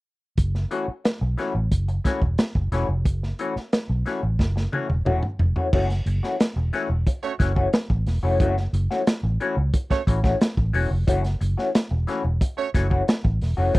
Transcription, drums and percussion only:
0.38 kick loud
0.38 closed hi-hat medium
0.55 snare soft
0.71 closed hi-hat medium
1.05 snare medium
1.05 closed hi-hat medium
1.38 snare soft
1.38 closed hi-hat medium
1.72 kick medium
1.72 closed hi-hat medium
1.88 closed hi-hat soft
2.05 kick medium
2.05 snare soft
2.05 closed hi-hat medium
2.22 kick medium
2.38 snare loud
2.38 closed hi-hat medium
2.55 kick medium
2.72 snare soft
2.72 closed hi-hat medium
3.05 kick loud
3.05 closed hi-hat medium
3.23 snare soft
3.39 closed hi-hat medium
3.56 snare soft
3.73 snare loud
3.73 closed hi-hat medium
4.06 snare soft
4.06 closed hi-hat medium
4.39 kick medium
4.39 snare soft
4.57 snare soft
4.73 high tom medium
4.90 high tom medium
5.06 mid tom medium
5.23 mid tom medium
5.39 floor tom medium
5.56 floor tom medium
5.73 kick loud
5.73 crash loud
5.90 snare soft
5.90 closed hi-hat medium
6.06 closed hi-hat medium
6.24 snare soft
6.40 snare loud
6.40 closed hi-hat loud
6.73 snare soft
6.73 closed hi-hat medium
7.07 kick medium
7.07 closed hi-hat medium
7.23 closed hi-hat soft
7.40 kick medium
7.40 snare soft
7.40 closed hi-hat medium
7.56 kick medium
7.73 snare loud
7.73 closed hi-hat medium
7.90 kick medium
8.06 snare soft
8.06 open hi-hat medium
8.40 kick loud
8.40 closed hi-hat medium
8.57 snare soft
8.74 closed hi-hat medium
8.91 snare soft
9.07 snare loud
9.07 closed hi-hat loud
9.41 closed hi-hat medium
9.73 kick medium
9.73 closed hi-hat medium
9.91 kick medium
9.91 snare soft
9.91 closed hi-hat soft
10.07 kick medium
10.07 closed hi-hat medium
10.24 kick loud
10.24 snare soft
10.41 snare loud
10.41 closed hi-hat medium
10.57 kick medium
10.74 open hi-hat medium
11.08 kick loud
11.08 closed hi-hat medium
11.24 snare soft
11.24 closed hi-hat medium
11.41 closed hi-hat medium
11.59 snare soft
11.75 snare loud
11.75 closed hi-hat medium
12.08 snare soft
12.08 closed hi-hat medium
12.41 kick medium
12.41 closed hi-hat medium
12.74 kick medium
12.74 snare soft
12.74 closed hi-hat medium
12.91 kick medium
13.08 snare loud
13.08 closed hi-hat medium
13.25 kick loud
13.41 snare soft
13.41 open hi-hat medium
13.75 kick loud
13.75 closed hi-hat medium

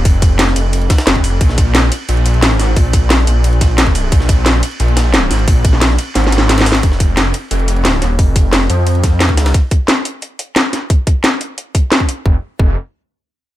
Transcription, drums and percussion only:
0.05 kick loud
0.05 closed hi-hat medium
0.05 open hi-hat medium
0.22 kick loud
0.22 closed hi-hat loud
0.22 ride medium
0.22 ride bell medium
0.39 snare loud
0.39 closed hi-hat medium
0.39 ride medium
0.48 snare soft
0.56 closed hi-hat medium
0.56 ride medium
0.56 ride bell medium
0.73 closed hi-hat medium
0.73 ride medium
0.81 ride soft
0.90 kick loud
0.90 snare loud
0.90 closed hi-hat medium
0.90 ride medium
0.90 ride bell medium
0.98 snare loud
0.98 ride medium
1.07 snare loud
1.07 closed hi-hat medium
1.07 ride medium
1.15 kick medium
1.15 ride soft
1.24 open hi-hat medium
1.24 ride medium
1.24 ride bell medium
1.41 kick loud
1.41 closed hi-hat medium
1.41 ride medium
1.49 snare soft
1.58 kick loud
1.58 closed hi-hat loud
1.58 ride medium
1.58 ride bell medium
1.75 snare loud
1.75 closed hi-hat medium
1.75 ride medium
1.92 closed hi-hat medium
1.92 ride medium
1.92 ride bell medium
2.09 closed hi-hat medium
2.09 ride medium
2.17 ride soft
2.26 closed hi-hat medium
2.26 ride medium
2.26 ride bell medium
2.34 ride soft
2.42 snare loud
2.42 closed hi-hat medium
2.42 ride medium
2.51 snare medium
2.59 snare soft
2.59 open hi-hat medium
2.59 ride medium
2.59 ride bell medium
2.76 kick loud
2.76 closed hi-hat medium
2.76 open hi-hat medium
2.93 kick loud
2.93 closed hi-hat loud
2.93 ride medium
2.93 ride bell medium
3.10 snare loud
3.10 closed hi-hat medium
3.10 ride medium
3.19 snare soft
3.27 closed hi-hat medium
3.27 ride bell medium
3.44 closed hi-hat medium
3.44 ride medium
3.53 ride soft
3.61 kick loud
3.61 snare medium
3.61 closed hi-hat medium
3.61 ride medium
3.61 ride bell medium
3.78 snare loud
3.78 closed hi-hat medium
3.78 ride medium
3.87 kick medium
3.87 ride soft
3.95 open hi-hat medium
3.95 ride medium
3.95 ride bell medium
4.12 kick loud
4.12 closed hi-hat medium
4.12 ride medium
4.20 snare soft
4.29 kick loud
4.29 closed hi-hat loud
4.29 ride medium
4.29 ride bell medium
4.46 snare loud
4.46 closed hi-hat medium
4.46 ride medium
4.63 closed hi-hat medium
4.63 ride medium
4.63 ride bell medium
4.71 ride soft
4.80 closed hi-hat medium
4.80 ride medium
4.88 ride soft
4.97 snare loud
4.97 closed hi-hat medium
4.97 ride medium
4.97 ride bell medium
5.14 snare loud
5.14 closed hi-hat medium
5.14 ride medium
5.31 snare soft
5.31 open hi-hat medium
5.31 ride medium
5.31 ride bell medium
5.39 ride soft
5.48 kick loud
5.48 closed hi-hat medium
5.48 open hi-hat medium
5.65 kick loud
5.65 closed hi-hat loud
5.65 ride medium
5.65 ride bell medium
5.73 snare soft
5.81 snare loud
5.81 closed hi-hat medium
5.81 ride medium
5.90 snare soft
5.98 closed hi-hat medium
5.98 ride medium
5.98 ride bell medium
6.15 snare medium
6.15 closed hi-hat medium
6.15 ride medium
6.24 snare medium
6.24 ride soft
6.32 snare medium
6.32 closed hi-hat medium
6.32 ride medium
6.32 ride bell medium
6.38 snare medium
6.49 snare loud
6.49 snare medium
6.49 closed hi-hat medium
6.49 ride medium
6.58 snare loud
6.58 ride medium
6.61 snare loud
6.66 snare loud
6.66 open hi-hat medium
6.66 ride medium
6.66 ride bell medium
6.72 snare loud
6.75 snare loud
6.75 ride medium
6.83 kick loud
6.83 closed hi-hat medium
6.83 ride medium
6.92 snare soft
7.00 kick loud
7.00 closed hi-hat loud
7.00 ride medium
7.17 snare loud
7.17 closed hi-hat medium
7.17 ride medium
7.34 closed hi-hat loud
7.34 ride medium
7.51 closed hi-hat medium
7.51 ride medium
7.59 ride soft
7.68 closed hi-hat medium
7.68 ride medium
7.76 ride soft
7.85 snare loud
7.85 closed hi-hat medium
7.85 ride medium
7.93 snare medium
8.02 snare soft
8.02 closed hi-hat loud
8.02 ride medium
8.19 kick loud
8.19 closed hi-hat medium
8.19 open hi-hat medium
8.36 kick loud
8.36 closed hi-hat loud
8.36 ride medium
8.53 snare loud
8.53 closed hi-hat medium
8.53 ride medium
8.61 snare soft
8.70 closed hi-hat loud
8.70 ride medium
8.87 closed hi-hat medium
8.87 ride medium
8.95 ride soft
9.04 kick loud
9.04 snare medium
9.04 closed hi-hat loud
9.04 ride medium
9.20 snare loud
9.20 closed hi-hat medium
9.20 ride medium
9.29 kick medium
9.29 ride soft
9.37 snare loud
9.37 closed hi-hat loud
9.37 ride medium
9.46 snare loud
9.46 ride medium
9.54 kick loud
9.54 closed hi-hat medium
9.71 kick loud
9.71 closed hi-hat loud
9.88 snare loud
9.88 closed hi-hat medium
10.05 closed hi-hat medium
10.22 closed hi-hat medium
10.39 closed hi-hat medium
10.56 snare loud
10.56 closed hi-hat medium
10.73 snare soft
10.73 closed hi-hat loud
10.90 kick loud
10.90 closed hi-hat medium
11.07 kick loud
11.07 closed hi-hat loud
11.24 snare loud
11.24 closed hi-hat medium
11.41 closed hi-hat medium
11.58 closed hi-hat medium
11.75 kick loud
11.75 closed hi-hat medium
11.92 snare loud
11.92 closed hi-hat medium
12.00 kick medium
12.09 closed hi-hat medium
12.26 kick loud
12.59 kick loud

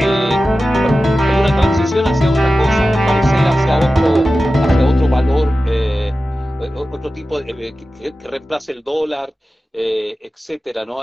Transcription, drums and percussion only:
0.01 high conga soft
0.01 low agogo medium
0.16 high conga soft
0.31 high conga medium
0.31 low timbale medium
0.31 low agogo loud
0.45 high conga soft
0.60 high conga soft
0.60 low agogo medium
0.75 high conga soft
0.75 low agogo loud
0.89 high conga medium
0.89 low timbale medium
1.04 high conga medium
1.04 low agogo medium
1.18 low agogo loud
1.33 high conga soft
1.48 high conga loud
1.48 low timbale medium
1.48 low agogo medium
1.62 high conga soft
1.62 low conga medium
1.62 low agogo loud
1.77 high conga soft
1.77 low conga medium
1.92 high conga soft
2.06 high conga soft
2.06 low timbale medium
2.06 low agogo loud
2.21 high conga medium
2.35 high conga soft
2.35 low agogo medium
2.50 high conga soft
2.64 high conga medium
2.64 low timbale medium
2.64 low agogo loud
2.80 high conga soft
2.93 high conga soft
2.93 low agogo medium
3.08 high conga soft
3.08 low agogo loud
3.23 high conga medium
3.23 low timbale medium
3.37 high conga medium
3.37 low agogo medium
3.52 low agogo loud
3.67 high conga soft
3.81 high conga loud
3.81 low timbale medium
3.81 low agogo medium
3.96 high conga soft
3.96 low conga medium
3.96 high timbale loud
3.96 low agogo loud
4.06 high timbale medium
4.11 high conga soft
4.15 high timbale loud
4.25 high conga soft
4.25 low timbale loud
4.35 low timbale medium
4.40 high conga soft
4.40 low agogo loud
4.45 low timbale loud
4.54 high conga medium
4.54 low timbale medium
4.64 low timbale loud
4.69 low conga loud
4.69 low timbale loud

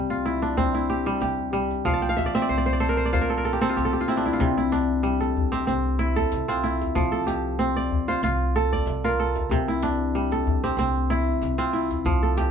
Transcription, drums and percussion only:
0.10 djembe slap soft
0.57 djembe slap medium
0.57 djembe tone medium
0.57 djembe bass medium
1.21 djembe slap medium
1.38 djembe tone soft
1.71 djembe slap soft
1.86 djembe slap soft
1.86 djembe bass medium
2.03 djembe slap soft
2.18 djembe slap medium
2.18 djembe tone medium
2.67 djembe slap soft
3.14 djembe slap medium
3.14 djembe tone medium
3.14 djembe bass medium
3.46 djembe slap soft
3.78 djembe slap medium
3.94 djembe tone soft
4.09 djembe slap soft
4.26 djembe slap medium
4.40 djembe bass medium
4.72 djembe slap medium
5.21 djembe slap medium
5.37 djembe slap soft
5.37 djembe bass medium
5.54 djembe tone medium
5.69 djembe slap medium
6.17 djembe bass soft
6.32 djembe slap medium
6.82 djembe slap medium
6.82 djembe tone medium
6.96 djembe bass medium
7.28 djembe slap medium
7.77 djembe slap soft
7.91 djembe slap soft
7.91 djembe bass medium
8.09 djembe tone medium
8.23 djembe slap medium
8.73 djembe bass medium
8.87 djembe slap medium
9.36 djembe slap medium
9.36 djembe tone medium
9.51 djembe bass medium
9.83 djembe slap medium
10.32 djembe slap medium
10.47 djembe slap soft
10.47 djembe bass medium
10.64 djembe tone medium
10.78 djembe slap medium
11.43 djembe slap medium
11.91 djembe slap medium
11.91 djembe tone medium
12.06 djembe slap soft
12.06 djembe bass medium
12.23 djembe slap soft
12.38 djembe slap medium

